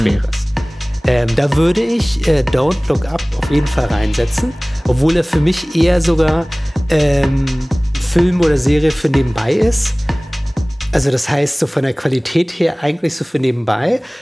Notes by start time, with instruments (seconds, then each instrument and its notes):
0.09 sub bass G#1, kick, shaker
0.22 shaker
0.33 open hi-hat, shaker
0.46 shaker
0.57 kick, cross-stick, shaker
0.70 shaker
0.81 open hi-hat, shaker
0.94 shaker
1.04 kick, shaker
1.18 shaker
1.28 sub bass D#1, open hi-hat, shaker
1.41 shaker
1.52 sub bass B1, kick, cross-stick, shaker
1.65 shaker
1.76 open hi-hat, shaker
1.89 shaker
2.00 sub bass G#1, kick, shaker
2.13 shaker
2.23 open hi-hat, shaker
2.37 shaker
2.47 kick, cross-stick, shaker
2.60 shaker
2.71 open hi-hat, shaker
2.84 shaker
2.95 kick, shaker
3.08 shaker
3.19 sub bass G#1, open hi-hat, shaker
3.32 open hi-hat, shaker
3.42 kick, cross-stick, shaker
3.56 shaker
3.66 sub bass B1, open hi-hat, shaker
3.79 sub bass D#1, shaker
3.90 sub bass G#1, kick, crash, shaker
4.03 shaker
4.14 open hi-hat, shaker
4.27 shaker
4.38 kick, cross-stick, shaker
4.51 shaker
4.62 open hi-hat, shaker
4.75 shaker
4.85 kick, shaker
4.99 shaker
5.09 sub bass D#1, open hi-hat, shaker
5.22 shaker
5.33 sub bass B1, kick, cross-stick, shaker
5.46 shaker
5.57 open hi-hat, shaker
5.70 shaker
5.81 sub bass G#1, kick, shaker
5.94 shaker
6.04 open hi-hat, shaker
6.17 shaker
6.28 kick, cross-stick, shaker
6.41 shaker
6.52 open hi-hat, shaker
6.65 shaker
6.76 kick, shaker
6.89 shaker
7.00 sub bass G#1, open hi-hat, shaker
7.13 shaker
7.23 kick, cross-stick, shaker
7.37 shaker
7.47 sub bass D#1, open hi-hat, shaker
7.60 shaker
7.71 sub bass G#1, kick, shaker
7.84 shaker
7.95 open hi-hat, shaker
8.08 shaker
8.19 kick, cross-stick, shaker
8.32 shaker
8.42 open hi-hat, shaker
8.56 shaker
8.66 kick, shaker
8.79 shaker
8.90 sub bass D#1, open hi-hat, shaker
9.03 shaker
9.14 sub bass B1, kick, cross-stick, shaker
9.27 shaker
9.38 open hi-hat, shaker
9.51 shaker
9.61 sub bass G#1, kick, shaker
9.75 shaker
9.85 open hi-hat, shaker
9.98 shaker
10.09 kick, cross-stick, shaker
10.22 shaker
10.33 open hi-hat, shaker
10.46 shaker
10.57 kick, shaker
10.70 shaker
10.81 sub bass G#1, open hi-hat, shaker
10.94 shaker